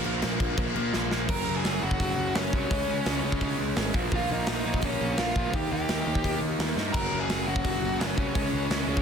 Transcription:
0.04 picked electric bass A#1, overdriven electric guitar A#2 F3 A#3, crash
0.22 picked electric bass A#1, overdriven electric guitar A#2 F3 A#3, snare, crash
0.39 picked electric bass A#1, overdriven electric guitar A#2 F3 A#3, kick, crash
0.57 picked electric bass A#1, overdriven electric guitar A#2 F3 A#3, kick, crash
0.75 overdriven electric guitar A#2 F3 A#3, picked electric bass A#2, crash
0.92 picked electric bass A#1, overdriven electric guitar A#2 F3 A#3, snare
1.11 picked electric bass A#1, overdriven electric guitar A#2 F3 A#3, snare
1.29 picked electric bass F#1, overdriven electric guitar F#2 C#3 F#3, lead electric guitar A#4 A#5, kick, crash
1.47 picked electric bass F#1
1.57 lead electric guitar G#4 G#5
1.64 picked electric bass F#1, overdriven electric guitar F#2 C#3 F#3, snare, open hi-hat
1.82 picked electric bass F#1, overdriven electric guitar F#2 C#3 F#3, lead electric guitar F#4 F#5
1.91 kick
2.00 picked electric bass F#1, overdriven electric guitar F#2 C#3 F#3, kick, open hi-hat
2.18 picked electric bass F#1
2.35 picked electric bass F#1, overdriven electric guitar F#2 C#3 F#3, lead electric guitar C#4 C#5, snare, open hi-hat
2.53 picked electric bass C2, overdriven electric guitar F#2 C#3 F#3, lead electric guitar C#4 C#5, kick
2.70 picked electric bass C#2, overdriven electric guitar C#3 G#3 C#4, kick, open hi-hat
2.88 picked electric bass C#2
3.06 picked electric bass C#2, overdriven electric guitar C#3 G#3 C#4, snare, open hi-hat
3.24 picked electric bass C#2, overdriven electric guitar C#3 G#3 C#4
3.32 kick
3.41 picked electric bass C#2, overdriven electric guitar C#3 G#3 C#4, kick, open hi-hat
3.59 picked electric bass C#2
3.76 picked electric bass G#1, overdriven electric guitar C#3 G#3 C#4, snare, open hi-hat
3.94 picked electric bass A#1, overdriven electric guitar A#2 F3 A#3, kick
4.11 picked electric bass A#1, overdriven electric guitar A#2 F3 A#3, lead electric guitar F4, kick, open hi-hat
4.15 lead electric guitar F5
4.30 picked electric bass A#1, lead electric guitar D#4 D#5
4.47 picked electric bass A#1, overdriven electric guitar A#2 F3 A#3, snare, open hi-hat
4.65 picked electric bass A#1, overdriven electric guitar A#2 F3 A#3
4.74 kick
4.81 picked electric bass A#1, overdriven electric guitar A#2 F3 A#3, lead electric guitar C#4 C#5, kick, open hi-hat
5.01 picked electric bass A#1
5.17 picked electric bass A#1, overdriven electric guitar A#2 F3 A#3, lead electric guitar F4 F5, snare, open hi-hat
5.36 picked electric bass A#1, overdriven electric guitar A#2 F3 A#3, kick
5.53 picked electric bass D#2, overdriven electric guitar D#3 A#3 D#4, lead electric guitar G4 G5, kick, open hi-hat
5.72 picked electric bass D#2, lead electric guitar G4 G5
5.89 picked electric bass D#2, overdriven electric guitar D#3 A#3 D#4, snare, open hi-hat
6.06 picked electric bass D#2, overdriven electric guitar D#3 A#3 D#4
6.15 kick
6.24 picked electric bass D#2, overdriven electric guitar D#3 A#3 D#4, kick, open hi-hat
6.41 picked electric bass D#2
6.59 picked electric bass D#2, overdriven electric guitar D#3 A#3 D#4, snare, open hi-hat
6.76 picked electric bass G2, overdriven electric guitar D#3 A#3 D#4, snare
6.93 picked electric bass F#1, overdriven electric guitar F#2 C#3 F#3, lead electric guitar A#4 A#5, kick, crash
7.12 picked electric bass F#1
7.20 lead electric guitar G#4 G#5
7.29 picked electric bass F#1, overdriven electric guitar F#2 C#3 F#3, snare, open hi-hat
7.46 picked electric bass F#1, overdriven electric guitar F#2 C#3 F#3, lead electric guitar F#4 F#5
7.56 kick
7.64 picked electric bass F#1, overdriven electric guitar F#2 C#3 F#3, kick, open hi-hat
7.82 picked electric bass F#1
7.99 picked electric bass F#1, overdriven electric guitar F#2 C#3 F#3, lead electric guitar C#4 C#5, snare, open hi-hat
8.17 picked electric bass C2, overdriven electric guitar F#2 C#3 F#3, lead electric guitar C#4 C#5, kick
8.34 picked electric bass C#2, overdriven electric guitar C#3 G#3 C#4, kick, open hi-hat
8.53 picked electric bass C#2
8.70 picked electric bass C#2, overdriven electric guitar C#3 G#3 C#4, snare, open hi-hat
8.87 picked electric bass C#2, overdriven electric guitar C#3 G#3 C#4
8.97 kick

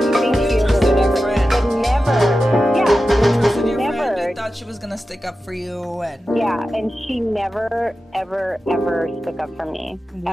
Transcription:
Already playing: upright piano A#3 C4 D4 D#4 G4, harmonium G4 D5 F5 A#5
0.00 closed hi-hat, shaker
0.13 upright piano C5 F5, finger snap, cross-stick, closed hi-hat, shaker
0.34 analog synth bass F1, upright piano G4 D5, kick, shaker
0.49 analog synth bass A1, closed hi-hat
0.68 upright piano F4 A#4, kick, closed hi-hat, shaker
0.81 analog synth bass A#1, upright piano G#3 C4 D4 F4 G4, harmonium G#3 G5 C6, kick, closed hi-hat, shaker
1.03 shaker
1.15 closed hi-hat
1.36 analog synth bass A#1, kick, shaker
1.50 finger snap, cross-stick, closed hi-hat, shaker
1.70 shaker
1.83 analog synth bass A#1, closed hi-hat, shaker
2.05 analog synth bass A#2, clean electric guitar F4 G#4, cross-stick, shaker
2.19 clean electric guitar G4 A#4, snare, shaker
2.40 clean electric guitar G#4 C5, shaker
2.52 upright piano G#3 C4 D4 F4 G#4
2.74 shaker
2.86 analog synth bass A#1, finger snap, snare, shaker
3.08 analog synth bass A#1, snare, shaker
3.22 analog synth bass A#2, snare
3.41 snare, shaker
3.54 upright piano A#3 D4 D#4 F4 G4
6.27 upright piano A#3 D4 D#4 F4 A#4
8.66 upright piano G3 C4 D#4 F4 G4
8.72 upright piano G#3

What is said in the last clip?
that you think you she is or whatever. But never. Yeah, you trusted your never. Friend. You thought she was gonna stick up for you, and yeah, and she never, ever, ever stuck up for me, wow.